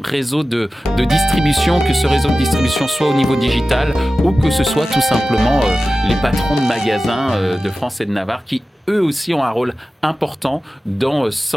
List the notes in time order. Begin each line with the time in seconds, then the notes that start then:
0.85 G1 A#3, high bongo, high conga
1.10 D4 G5, high conga
1.33 high bongo, high conga
1.57 D2 G4, high bongo, high conga
1.81 F#5, high bongo, high conga
2.04 A#4 G5, high bongo, high conga
2.28 D#2 G4 G5, high bongo, low bongo, high conga
2.52 A#4 D#5, high bongo, high conga
2.76 high bongo, high conga
3.00 G4 C5, high conga
3.24 high bongo, high conga
3.47 A#1 D#4 A#4, high bongo, high conga
3.71 high bongo, high conga
3.95 C2 A#4, high bongo, high conga
4.18 D2, high bongo, low bongo, high conga
4.43 C4, high bongo, high conga
4.66 A3, high bongo, high conga, long guiro
4.90 C4 G5, high conga
5.14 high bongo, high conga, short guiro
5.37 A1 D4, high bongo, high conga, short guiro
5.62 F#5, high bongo, high conga, long guiro
5.86 A4 G5, high bongo, high conga
6.09 G1 D4 G5, high bongo, low bongo, high conga, short guiro
6.33 A#4 G5, high bongo, high conga, short guiro
6.57 high bongo, high conga, long guiro
6.81 G4 F#5, high conga
7.04 high bongo, high conga, short guiro
7.28 G2 D4 G5, high bongo, high conga, short guiro
7.53 high bongo, high conga, long guiro
7.76 F#2 A#4, high bongo, high conga
7.99 G2, high conga, short guiro
8.24 D4, low bongo, high conga, short guiro